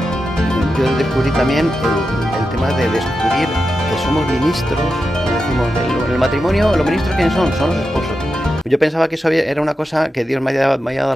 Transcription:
Already playing: steel-string acoustic guitar F2 F3 A3 C4 F4, five-string banjo C4, fiddle F4
0.02 five-string banjo F4, mandolin C#5
0.12 upright bass C2, steel-string acoustic guitar C3, five-string banjo F4, mandolin C5
0.26 mandolin F4, five-string banjo F4
0.36 upright bass D2, steel-string acoustic guitar F3 A3 C4 F4, mandolin C4 F4 A4 C5 A5, five-string banjo F4
0.50 steel-string acoustic guitar C4 F4, five-string banjo F4, mandolin C5
0.61 upright bass D#2, steel-string acoustic guitar D#3, five-string banjo A#3, fiddle G4, mandolin A#4
0.75 five-string banjo D#4, mandolin B4
0.85 steel-string acoustic guitar G3 A#3 D#4 G4, mandolin A#3 G4 C5 D#5 G5, five-string banjo A#3
0.99 five-string banjo G4, mandolin D5
1.11 upright bass A#1, steel-string acoustic guitar A#2, five-string banjo A#4, mandolin D#5
1.24 five-string banjo D#4, mandolin D5
1.34 steel-string acoustic guitar G3 A#3 D#4 G4, mandolin A#3 G4 D#5 F5 G5, five-string banjo G4
1.48 five-string banjo A#4, mandolin D#5
1.59 upright bass D#2, steel-string acoustic guitar D#3, five-string banjo D#4, mandolin D5
1.72 five-string banjo G4, mandolin D#5
1.83 steel-string acoustic guitar G3 A#3 D#4 G4, mandolin A#3 G4 C5 D#5 G5, five-string banjo A#4
1.97 five-string banjo G4, mandolin B4
2.08 upright bass A#1, steel-string acoustic guitar A2, five-string banjo A#3, mandolin A#4
2.22 five-string banjo D#4, mandolin G4
2.32 steel-string acoustic guitar G2, mandolin A#3 G4 D#5 G5, five-string banjo G4
2.46 five-string banjo D#4
2.57 upright bass F2, steel-string acoustic guitar F2, five-string banjo C4, fiddle A4
2.70 five-string banjo F4, mandolin D#5
2.81 steel-string acoustic guitar F3 A3 C4 F4, mandolin C4 F4 C5 F5 A5, five-string banjo C4
2.95 steel-string acoustic guitar C4 F4, five-string banjo F4, mandolin G#5
3.06 upright bass C2, steel-string acoustic guitar C3, five-string banjo F4, mandolin A5
3.20 five-string banjo F4, mandolin G5
3.30 steel-string acoustic guitar F3 A3 C4 F4, mandolin C4 F4 C5 F5 A5, five-string banjo F4
3.43 steel-string acoustic guitar C4 F4, five-string banjo F4, mandolin D#5
3.54 steel-string acoustic guitar F2, upright bass F2, five-string banjo C4, mandolin F5
3.68 five-string banjo F4, mandolin D#5
3.79 steel-string acoustic guitar F3 A3 C4 F4, mandolin C4 F4 C5 D5 A5, five-string banjo C4
3.93 five-string banjo F4, mandolin C#5
4.04 upright bass C2, steel-string acoustic guitar G2, five-string banjo F4, mandolin C5
4.18 mandolin F4, five-string banjo F4
4.28 steel-string acoustic guitar A2, mandolin C4 F4 A4 C5 A5, five-string banjo F4
4.42 five-string banjo F4, mandolin C5
4.53 upright bass A#1, steel-string acoustic guitar A#2, five-string banjo A#3, fiddle F4, mandolin D5
4.67 five-string banjo D4, mandolin A#4
4.76 steel-string acoustic guitar D3 A#3 D4 F4, mandolin A#3 F4 A4 D5 A#5, five-string banjo A#3
4.91 five-string banjo F4, mandolin C5
5.01 upright bass F1, steel-string acoustic guitar F2, five-string banjo A#4, mandolin D5
5.15 five-string banjo D4, mandolin D#5
5.26 steel-string acoustic guitar D3 A#3 D4 F4, mandolin A#3 F4 D5 F5 A#5, five-string banjo F4
5.40 steel-string acoustic guitar D4 F4, five-string banjo A#4, mandolin F#5
5.50 upright bass A#1, steel-string acoustic guitar A#2, five-string banjo A#3, mandolin F5
5.64 mandolin D5
5.75 steel-string acoustic guitar D3 A#3 D4 F4, mandolin A#3 F4 A#4 D5 A#5, five-string banjo A#3
5.88 steel-string acoustic guitar D4 F4, five-string banjo F4, mandolin C5
6.00 upright bass F1, steel-string acoustic guitar A2, five-string banjo A#4, mandolin D5
6.13 five-string banjo D4
6.23 steel-string acoustic guitar G2, mandolin A#3 F4 D5 A#5, five-string banjo F4
6.37 five-string banjo A#4
6.48 upright bass F1, steel-string acoustic guitar F2, five-string banjo C4, fiddle F4
6.62 five-string banjo F4, mandolin D#5
6.73 steel-string acoustic guitar F3 A3 C4 F4, five-string banjo F4, mandolin F5
6.86 steel-string acoustic guitar C4 F4, five-string banjo F4, mandolin G#5
6.97 upright bass C2, steel-string acoustic guitar C3, five-string banjo C4, mandolin A5
7.11 five-string banjo F4, mandolin G5
7.22 steel-string acoustic guitar F3 A3 C4 F4, five-string banjo C4, mandolin F5
7.35 five-string banjo F4, mandolin D#5
7.46 upright bass F1, steel-string acoustic guitar F2, five-string banjo A#3, mandolin F5
7.52 five-string banjo C4
7.60 five-string banjo F4, mandolin D#5
7.70 steel-string acoustic guitar F3 A3 C4 F4, five-string banjo F4, mandolin D5
7.85 five-string banjo F4, mandolin C#5
7.95 upright bass C2, steel-string acoustic guitar C3, five-string banjo F4, mandolin C5
8.09 five-string banjo C4, mandolin F4
8.20 steel-string acoustic guitar D3, five-string banjo F4, mandolin A4
8.33 five-string banjo F4, mandolin C5
8.44 upright bass D#2, steel-string acoustic guitar D#3, five-string banjo A#3, fiddle G4, mandolin A#4
8.58 five-string banjo D#4, mandolin B4

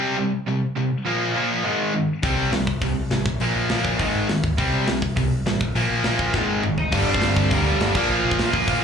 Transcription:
Already playing: overdriven electric guitar C3 G3 C4
0.18 overdriven electric guitar C3 G3
0.47 overdriven electric guitar C3 G3
0.76 overdriven electric guitar C3 G3
1.05 overdriven electric guitar A#2 F3 A#3
1.35 overdriven electric guitar A#2 F3 A#3
1.64 overdriven electric guitar G#2 D#3 G#3
1.93 overdriven electric guitar G#2 D#3
2.23 picked electric bass C2, overdriven electric guitar C3 G3 C4, kick, open hi-hat
2.38 picked electric bass C2
2.52 picked electric bass C2, overdriven electric guitar C3 G3, snare, open hi-hat
2.67 kick
2.82 picked electric bass C2, overdriven electric guitar C3 G3, kick, open hi-hat
2.96 picked electric bass C2
3.11 picked electric bass G#1, overdriven electric guitar C3 G3, snare, open hi-hat
3.26 picked electric bass A#1, kick
3.40 picked electric bass A#1, overdriven electric guitar A#2 F3 A#3, open hi-hat
3.56 picked electric bass A#1
3.70 picked electric bass A#1, overdriven electric guitar A#2 F3 A#3, snare, open hi-hat
3.85 kick
3.98 picked electric bass G#1, overdriven electric guitar G#2 D#3 G#3, kick, open hi-hat
4.15 picked electric bass G#1
4.29 picked electric bass G#1, overdriven electric guitar G#2 D#3, snare, open hi-hat
4.44 picked electric bass D2, kick
4.57 picked electric bass C2, overdriven electric guitar C3 G3 C4, kick, open hi-hat
4.73 picked electric bass C2
4.86 picked electric bass C2, overdriven electric guitar C3 G3, snare, open hi-hat
5.02 kick
5.16 picked electric bass C2, overdriven electric guitar C3 G3, kick, open hi-hat
5.32 picked electric bass C2
5.46 picked electric bass A1, overdriven electric guitar C3 G3, snare, open hi-hat
5.61 picked electric bass A#1, kick
5.75 picked electric bass A#1, overdriven electric guitar A#2 F3 A#3, open hi-hat
5.90 picked electric bass A#1
6.04 picked electric bass A#1, overdriven electric guitar A#2 F3 A#3, snare, open hi-hat
6.19 kick
6.34 picked electric bass G#1, overdriven electric guitar G#2 D#3 G#3, kick, snare
6.49 picked electric bass G#1
6.63 picked electric bass G#1, overdriven electric guitar G#2 D#3, mid tom
6.78 picked electric bass G#1, overdriven electric guitar D#4 D#5, floor tom
6.91 picked electric bass G1, overdriven electric guitar G2 D3 G3 D4 D5, kick, crash
7.08 picked electric bass G1, overdriven electric guitar C4 C5
7.14 kick
7.21 picked electric bass G1, snare, open hi-hat
7.37 picked electric bass G1, kick
7.51 picked electric bass D2, distorted electric guitar G2 D3 G3, overdriven electric guitar A#3 A#4, kick, open hi-hat
7.65 overdriven electric guitar G2 D3 G3 D4 D5
7.79 picked electric bass G1, overdriven electric guitar G2 D3 G3 D4 D5, snare, open hi-hat
7.93 picked electric bass A#1, overdriven electric guitar A#2 F3 A#3, kick, crash
8.10 picked electric bass A#1, overdriven electric guitar F4 F5
8.24 picked electric bass A#1, overdriven electric guitar F4 F5
8.31 kick
8.39 picked electric bass A#1, snare, open hi-hat
8.52 picked electric bass A#1, distorted electric guitar A#2 F3 A#3, kick
8.66 picked electric bass A#1, overdriven electric guitar A#2 F3 A#3, kick, open hi-hat
8.80 overdriven electric guitar A#3

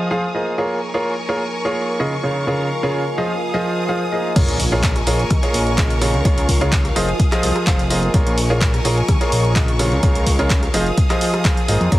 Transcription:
Already playing: ambient pad F4 A#4 D#5 G#5, violin section G#4 F5 D#6
0.11 grand piano F3 F4 G#4 C5 F5
0.34 grand piano A#3 F4 G#4 C5 D#5
0.58 grand piano A#3 F4 G#4 A#4 C#5, violin section A#4 G#5 C#6
0.94 grand piano A#3 F4 G#4 A#4 C#5
1.29 grand piano A#3 F4 G#4 A#4 C#5
1.65 grand piano A#3 F4 G#4 A#4 C#5
2.00 grand piano C#3 F4 G#4 A#4 D#5
2.23 grand piano C#3 F4 G#4 A#4 C#5, violin section A#4 F5
2.47 grand piano C#3 F4 G#4 A#4 C#5
2.83 grand piano C#3 F4 G#4 A#4 C#5
3.18 grand piano F3 F4 G#4 C5 D#5, violin section G#4 D#6
3.54 grand piano F3 F4 G#4 C5 D#5
3.89 grand piano F3 F4 G#4 C5 F5
4.12 grand piano A#3 F4 G#4 C5 D#5
4.36 analog synth bass A#1, grand piano A#3 F4 G#4 A#4 C#5, violin section A#4 G#5 C#6, kick, closed hi-hat, crash, impact
4.48 analog synth bass A#1, closed hi-hat
4.60 closed hi-hat, open hi-hat
4.72 grand piano A#3 F4 G#4 A#4 C#5
4.83 kick, snare, clap, closed hi-hat
4.96 cross-stick, closed hi-hat
5.07 analog synth bass A#1, grand piano A#3 F4 G#4 A#4 C#5, closed hi-hat, open hi-hat
5.19 closed hi-hat
5.31 analog synth bass D#2, kick, cross-stick, closed hi-hat
5.43 grand piano A#3 F4 G#4 A#4 C#5, snare, closed hi-hat
5.54 analog synth bass A#1, closed hi-hat, open hi-hat
5.67 closed hi-hat
5.78 grand piano C#3 F4 G#4 A#4 D#5, kick, snare, clap, closed hi-hat
5.90 closed hi-hat
6.01 grand piano C#3 F4 G#4 A#4 C#5, violin section F5, cross-stick, snare, closed hi-hat, open hi-hat
6.14 analog synth bass C#2, snare, closed hi-hat
6.25 analog synth bass C#2, grand piano C#3 F4 G#4 A#4 C#5, kick, closed hi-hat
6.37 analog synth bass C#2, closed hi-hat
6.49 kick, closed hi-hat, open hi-hat
6.61 grand piano C#3 F4 G#4 A#4 C#5, closed hi-hat
6.72 kick, snare, clap, closed hi-hat
6.85 cross-stick, closed hi-hat
6.96 analog synth bass F1, grand piano F3 F4 G#4 C5 D#5, violin section G#4 D#6, snare, closed hi-hat, open hi-hat
7.09 closed hi-hat
7.20 kick, closed hi-hat
7.32 grand piano F3 F4 G#4 C5 D#5, cross-stick, snare, clap, closed hi-hat
7.43 analog synth bass C2, snare, closed hi-hat, open hi-hat
7.56 cross-stick, closed hi-hat
7.67 analog synth bass F1, grand piano F3 F4 G#4 C5 F5, kick, snare, clap, closed hi-hat
7.79 closed hi-hat
7.90 grand piano A#3 F4 G#4 C5 D#5, snare, closed hi-hat, open hi-hat
8.03 closed hi-hat
8.14 analog synth bass A#1, grand piano A#3 F4 G#4 A#4 C#5, violin section A#4 G#5 C#6, kick, closed hi-hat
8.27 analog synth bass A#1, closed hi-hat
8.38 closed hi-hat, open hi-hat
8.50 grand piano A#3 F4 G#4 A#4 C#5
8.61 kick, snare, clap, closed hi-hat
8.74 cross-stick, closed hi-hat
8.85 analog synth bass A#1, grand piano A#3 F4 G#4 A#4 C#5, closed hi-hat, open hi-hat
8.97 closed hi-hat
9.08 analog synth bass D#2, kick, cross-stick, closed hi-hat
9.21 grand piano A#3 F4 G#4 A#4 C#5, snare, closed hi-hat
9.32 analog synth bass A#1, closed hi-hat, open hi-hat
9.45 closed hi-hat
9.56 grand piano C#3 F4 G#4 A#4 D#5, kick, snare, clap, closed hi-hat
9.68 closed hi-hat
9.79 grand piano C#3 F4 G#4 A#4 C#5, violin section A#4 F5, cross-stick, snare, closed hi-hat, open hi-hat
9.92 analog synth bass C#2, snare, closed hi-hat
10.03 analog synth bass C#2, grand piano C#3 F4 G#4 A#4 C#5, kick, closed hi-hat
10.15 analog synth bass C#2, closed hi-hat
10.27 kick, closed hi-hat, open hi-hat
10.39 grand piano C#3 F4 G#4 A#4 C#5, closed hi-hat
10.50 kick, snare, clap, closed hi-hat
10.63 cross-stick, closed hi-hat
10.74 analog synth bass F1, grand piano F3 F4 G#4 C5 D#5, violin section G#4 D#6, snare, closed hi-hat, open hi-hat
10.86 closed hi-hat
10.98 kick, closed hi-hat
11.10 grand piano F3 F4 G#4 C5 D#5, cross-stick, snare, clap, closed hi-hat
11.21 snare, closed hi-hat, open hi-hat
11.34 cross-stick, closed hi-hat
11.45 grand piano F3 F4 G#4 C5 F5, kick, snare, clap, closed hi-hat
11.57 closed hi-hat
11.68 analog synth bass G#1, grand piano A#3 F4 G#4 C5 D#5, snare, closed hi-hat, open hi-hat
11.81 analog synth bass F2, closed hi-hat
11.92 analog synth bass A#1, grand piano A#3 F4 G#4 A#4 C#5, violin section A#4 G#5 C#6, kick, closed hi-hat

